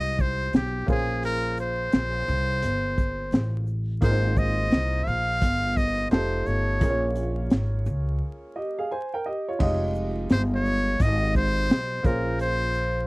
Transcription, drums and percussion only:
0.19 kick medium
0.19 shaker soft
0.53 snare loud
0.53 closed hi-hat medium
0.88 kick loud
0.88 shaker soft
1.23 closed hi-hat medium
1.57 closed hi-hat medium
1.57 shaker medium
1.92 snare loud
1.92 closed hi-hat medium
2.28 shaker medium
2.62 closed hi-hat medium
2.98 kick medium
2.98 shaker soft
3.32 snare loud
3.32 closed hi-hat medium
3.67 shaker soft
4.02 kick loud
4.02 closed hi-hat medium
4.37 kick loud
4.37 shaker medium
4.71 snare medium
4.71 closed hi-hat medium
5.07 shaker medium
5.41 kick medium
5.41 closed hi-hat medium
5.77 kick medium
5.77 shaker medium
6.11 snare loud
6.11 closed hi-hat medium
6.46 closed hi-hat soft
6.46 shaker soft
6.81 kick loud
6.81 closed hi-hat medium
7.15 closed hi-hat medium
7.15 shaker soft
7.50 snare loud
7.50 closed hi-hat medium
7.86 shaker medium
9.60 kick loud
9.60 crash medium
9.95 shaker medium
10.29 snare medium
10.29 closed hi-hat medium
10.65 shaker medium
11.00 kick medium
11.00 closed hi-hat medium
11.35 kick medium
11.35 shaker medium
11.70 snare loud
11.70 closed hi-hat medium
12.04 kick loud
12.04 closed hi-hat soft
12.04 shaker soft
12.39 closed hi-hat medium
12.74 shaker medium

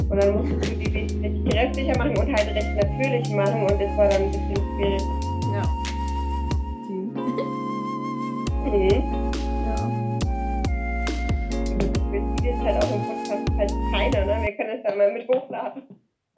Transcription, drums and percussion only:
0.22 closed hi-hat medium
0.64 clap loud
0.64 closed hi-hat medium
0.85 kick medium
0.85 closed hi-hat soft
1.09 closed hi-hat medium
1.51 kick loud
1.51 closed hi-hat medium
1.74 closed hi-hat medium
1.94 kick loud
1.94 closed hi-hat medium
2.16 kick medium
2.16 closed hi-hat medium
2.39 clap loud
2.39 closed hi-hat medium
2.61 closed hi-hat soft
2.82 kick medium
3.04 closed hi-hat medium
3.25 closed hi-hat medium
3.46 closed hi-hat soft
3.69 kick medium
3.69 closed hi-hat medium
4.12 clap loud
4.12 closed hi-hat medium
4.33 closed hi-hat soft
4.56 kick loud
4.56 closed hi-hat medium
4.99 closed hi-hat medium
5.22 closed hi-hat medium
5.42 closed hi-hat medium
5.64 kick medium
5.64 closed hi-hat medium
5.86 clap loud
5.86 closed hi-hat medium
6.08 closed hi-hat soft
6.51 kick medium
6.51 closed hi-hat medium
8.47 kick loud
8.47 closed hi-hat medium
8.90 kick loud
8.90 closed hi-hat medium
9.34 snare loud
9.34 closed hi-hat medium
9.77 closed hi-hat medium
10.21 kick medium
10.21 closed hi-hat medium
10.65 kick loud
10.65 closed hi-hat medium
11.08 snare loud
11.08 closed hi-hat medium
11.29 kick medium
11.52 closed hi-hat medium
11.66 closed hi-hat soft
11.81 closed hi-hat soft
11.95 kick loud
11.95 closed hi-hat medium
12.38 kick loud
12.38 closed hi-hat medium
12.82 snare loud
12.82 closed hi-hat medium
13.25 closed hi-hat medium
13.47 kick medium
13.69 closed hi-hat medium
14.12 kick loud
14.12 closed hi-hat medium

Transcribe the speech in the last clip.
Und dann musstest du die wesentlich kräftiger machen und halt recht natürlich machen und das war dann ein bisschen schwierig. Ja. Ging. mhm. Ja. Das Bild sieht jetzt halt auch im Podcast halt keiner, ne? Wir können es dann mal mit hochladen.